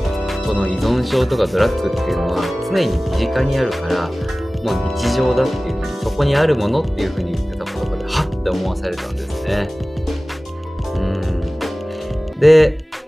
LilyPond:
<<
  \new Staff \with { instrumentName = "String section" } { \time 4/4 \key e \minor \tempo 4 = 78 <e'' e'''>4. r8 <d'' d'''>8 r8 <cis'' cis'''>8 r8 | <d'' d'''>4. r8 <e'' e'''>4. r8 | r1 | r1 | }
  \new Staff \with { instrumentName = "Vibraphone" } { \time 4/4 \key e \minor <fis'' a''>8. r4 r16 b'4. r8 | r1 | r1 | r1 | }
  \new Staff \with { instrumentName = "Clean electric guitar" } { \time 4/4 \key e \minor <g d' fis'>8 r4 <g d' fis'>16 r4 <e' g' d''>16 r8 <g' bes' cis''>16 r16 | <e' fis' c''>8 r4 <e' fis' c''>16 r4 <g d' g'>16 r8 <g d' fis'>16 r16 | r1 | r1 | }
  \new Staff \with { instrumentName = "Tine electric piano" } { \time 4/4 \key e \minor << { r1 | r1 | r1 | r4. c'''16 b''16 a''8 g''16 e''16 d''8 ees''8 | } \\ { <g d' e' fis' b'>4. r8 <a c' e' g' c''>8 <a c' e' g' c''>8 <a cis' e' g' bes'>4 | <a d' e' fis' c''>4. r8 <g d' e' fis' b'>8 <fis g d' e' fis' b'>4 r8 | <g d' e' fis' b'>4. r8 <d' e' fis' g' b'>4. r8 | <a d' e' g' c''>4. r8 <a d' e' g' c''>4 <aes ees' f' g' c''>4 | } >> }
  \new Staff \with { instrumentName = "Fingered electric bass" } { \clef bass \time 4/4 \key e \minor e,8 r16 d,8. b,,8 a,,8 c,8 a,,16 bes,,16 r16 cis,16 | d,8 r16 e,8. fis,8 e,8 r16 g,16 r4 | e,4. g,4 fis,8 r8 c,8 | d,4. e,4 d,8 f,8 d,8 | }
  \new DrumStaff \with { instrumentName = "Drums" } \drummode { \time 4/4 <hh bd>8 hh8 <hh sn>16 sn16 <hh bd>8 <hh bd>8 <hh bd>8 <hh sn>8 hho16 bd16 | <hh bd>8 hh8 <hh sn>16 sn16 hh8 hh8 <hh bd>16 <bd sn>16 <hh sn>8 hho8 | <hh bd>8 hh8 <hh sn>8 <hh bd>8 <hh bd>8 <hh bd>8 <hh sn>8 hh16 bd16 | <hh bd>8 hh8 <hh sn>16 sn16 hh8 hh8 <hh bd>16 <bd sn>16 <hh sn>8 hh8 | }
>>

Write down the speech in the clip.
この依存症とかドラッグっていうのは常に身近にあるからもう日常だっていうふうにそこにあるものっていうふうに言ってた言葉ではって思わされたんですね。うんで